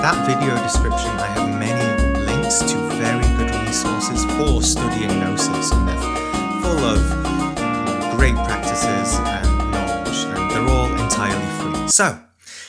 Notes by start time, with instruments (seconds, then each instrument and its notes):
Already playing: cor anglais G#4, cavaquinho A#4 F5
0.12 nylon-string guitar C#3 G#3 B3 F4, cavaquinho F4 B4 C#5 F5, pandeiro, tamborim, shaker, surdo
0.29 pandeiro, shaker
0.42 nylon-string guitar G#3 B3 F4, cor anglais F4, cavaquinho F4 B4 C#5 F5, pandeiro, tamborim
0.56 cavaquinho F4 B4 C#5 F5, pandeiro, tamborim, shaker
0.73 nylon-string guitar G#2 G#3 B3 F4, pandeiro, tamborim, shaker, surdo
0.91 cavaquinho B4 C#5 F5, pandeiro, shaker
1.04 cavaquinho F4 B4 C#5 F5, pandeiro, shaker
1.18 cavaquinho B4 C#5 F5, pandeiro, tamborim, shaker
1.36 nylon-string guitar C#3 G#3 A#3 F4, cor anglais D#4, cavaquinho G#4 C#5 F5 A#5, pandeiro, tamborim, shaker, surdo
1.52 cor anglais C#4, pandeiro, shaker
1.66 cavaquinho G#4 C#5 F5 A#5, cor anglais C#5, pandeiro, shaker
1.80 nylon-string guitar G#3 A#3 F4, cavaquinho G#4 C#5 F5 A#5, pandeiro, tamborim, shaker
1.98 nylon-string guitar C#3, pandeiro, shaker, surdo
2.15 pandeiro, tamborim, shaker
2.28 nylon-string guitar G#3 A#3 F4, cavaquinho G#4 C#5 F5 A#5, cor anglais A#4, pandeiro, tamborim
2.43 cavaquinho C#5 F5 A#5, pandeiro, shaker
2.60 nylon-string guitar D#3 A#3 C#4 F#4, cavaquinho F#4 A#4 C#5 D#5, pandeiro, tamborim, shaker, surdo
2.77 pandeiro, shaker
2.90 nylon-string guitar A#3 C#4 F#4, cor anglais F#4, cavaquinho F#4 A#4 C#5 D#5, pandeiro, tamborim
3.05 cavaquinho F#4 A#4 C#5 D#5, pandeiro, tamborim, shaker
3.22 nylon-string guitar A#2 A#3 C#4 F#4, pandeiro, tamborim, shaker, surdo
3.39 cavaquinho A#4 C#5 D#5, pandeiro, shaker
3.52 cavaquinho F#4 A#4 C#5 D#5, pandeiro, shaker
3.67 nylon-string guitar F#3 B3 D#4, cavaquinho A#4 C#5 D#5, pandeiro, tamborim, shaker
3.84 nylon-string guitar G#2, cavaquinho D#4 G#4 B4 F#5, cor anglais F4, pandeiro, tamborim, shaker, surdo
4.01 cor anglais D#4, pandeiro, shaker
4.14 cavaquinho D#4 G#4 B4 F#5, cor anglais D#4, pandeiro, surdo
4.28 nylon-string guitar F#3 B3 D#4, cavaquinho D#4 G#4 B4 F#5, pandeiro, tamborim, shaker
4.47 nylon-string guitar D#3, pandeiro, shaker, surdo
4.64 pandeiro, tamborim, shaker
4.76 nylon-string guitar F#3 B3 D#4, cavaquinho D#4 G#4 B4 F#5, cor anglais F#4, pandeiro, tamborim, shaker
4.90 cavaquinho G#4 B4 F#5, pandeiro, shaker
5.08 nylon-string guitar D#3 A#3 C#4 F#4, cavaquinho F#4 A#4 C#5 D#5, pandeiro, tamborim, shaker, surdo
5.26 pandeiro, shaker
5.38 nylon-string guitar A#3 C#4 F#4, cor anglais F4, cavaquinho F#4 A#4 C#5 D#5, pandeiro, tamborim, shaker
5.53 cavaquinho F#4 A#4 C#5 D#5, pandeiro, tamborim, shaker
5.70 nylon-string guitar A#2 A#3 C#4 F#4, pandeiro, tamborim, shaker, surdo
5.87 cavaquinho A#4 C#5 D#5, pandeiro, shaker
5.95 cor anglais F4
6.00 cor anglais D#4, cavaquinho F#4 A#4 C#5 D#5, pandeiro, shaker
6.14 cavaquinho A#4 C#5 D#5, pandeiro, tamborim, shaker
6.33 nylon-string guitar G#2 F#3 C#4 D#4, cavaquinho F#4 G#4 C#5 F#5, pandeiro, tamborim, shaker, surdo
6.50 pandeiro, shaker
6.63 cor anglais C#4, cavaquinho F#4 G#4 C#5 F#5, pandeiro, shaker, surdo
6.77 nylon-string guitar F#3 C#4 D#4, cavaquinho F#4 G#4 C#5 F#5, pandeiro, tamborim, shaker
6.95 nylon-string guitar D#3, pandeiro, shaker, surdo
7.11 pandeiro, tamborim, shaker
7.25 nylon-string guitar F#3 C#4 D#4, cor anglais F4, cavaquinho F#4 G#4 C#5 F#5, pandeiro, tamborim, shaker
7.39 cor anglais D#4, cavaquinho G#4 C#5 F#5, pandeiro, shaker
7.57 nylon-string guitar A#2 F3 G#3 D4, cavaquinho D4 A#4 F5 G#5, cor anglais D4, pandeiro, tamborim, shaker, surdo
7.73 pandeiro, shaker
7.87 nylon-string guitar F3 G#3 D4, cavaquinho D4 A#4 F5 G#5, pandeiro, tamborim
8.01 cavaquinho D4 A#4 F5 G#5, cor anglais F4, pandeiro, tamborim, shaker
8.19 nylon-string guitar F2 F3 G#3 D4, pandeiro, tamborim, shaker, surdo
8.36 cavaquinho A#4 F5 G#5, pandeiro, shaker
8.49 cavaquinho D4 A#4 F5 G#5, cor anglais D#4, pandeiro, shaker
8.63 nylon-string guitar F3 G#3 D4, cor anglais D4, cavaquinho A#4 F5 G#5, pandeiro, tamborim, shaker
8.81 nylon-string guitar A#2 F3 G#3 D4, cavaquinho D4 A#4 F5 G#5, pandeiro, tamborim, shaker, surdo
8.97 pandeiro, shaker
9.11 nylon-string guitar F3 G#3 D4, cor anglais B3, cavaquinho D4 A#4 F5 G#5, pandeiro, surdo
9.25 nylon-string guitar F3 G#3 D4, cavaquinho D4 A#4 F5 G#5, pandeiro, tamborim, shaker
9.44 nylon-string guitar F2, cor anglais D#4, pandeiro, shaker, surdo
9.60 pandeiro, tamborim, shaker
9.72 nylon-string guitar F3 G#3 D4, cor anglais C#4, cavaquinho D4 A#4 F5 G#5, pandeiro, tamborim
9.87 cavaquinho A#4 F5 G#5, pandeiro, shaker
10.05 nylon-string guitar D#3 A#3 C#4 F#4, cavaquinho F#4 A#4 C#5 D#5, pandeiro, shaker, surdo
10.22 pandeiro, shaker
10.36 cor anglais D#4, cavaquinho F#4 A#4 C#5 D#5, pandeiro, tamborim, surdo
10.49 nylon-string guitar A#3 C#4 F#4, cavaquinho F#4 A#4 C#5 D#5, pandeiro, tamborim, shaker, surdo
10.68 nylon-string guitar A#2, pandeiro, tamborim, shaker, surdo
10.84 nylon-string guitar A#3 C#4 F#4, cavaquinho A#4 C#5 D#5, pandeiro, shaker
10.97 cor anglais F4, cavaquinho F#4 A#4 C#5 D#5, pandeiro, shaker
11.11 nylon-string guitar G#3 B3 F#4, cavaquinho A#4 C#5 D#5, pandeiro, tamborim, shaker, surdo
11.30 nylon-string guitar D#3, cavaquinho D#4 G#4 B4 D#5, cor anglais F#4, pandeiro, tamborim, shaker, surdo
11.46 pandeiro, shaker
11.60 cavaquinho D#4 G#4 B4 D#5, cor anglais D#4, pandeiro, tamborim
11.74 nylon-string guitar G#3 B3 F#4, cavaquinho G#4 B4 D#5, pandeiro, tamborim, shaker, surdo